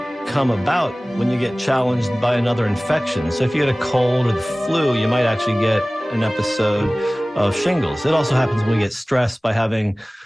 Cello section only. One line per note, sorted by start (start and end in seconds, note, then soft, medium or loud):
0.00 0.26 D4 medium
0.26 1.03 B3 medium
1.04 1.86 G3 medium
1.86 3.96 B3 medium
4.45 4.83 C4 soft
4.86 5.24 D#4 soft
5.25 5.63 F4 medium
5.64 6.78 D#4 medium
6.77 7.16 G4 medium
7.15 7.53 F4 medium
7.53 8.28 G4 medium
8.28 8.68 F4 medium
8.67 8.84 D#4 medium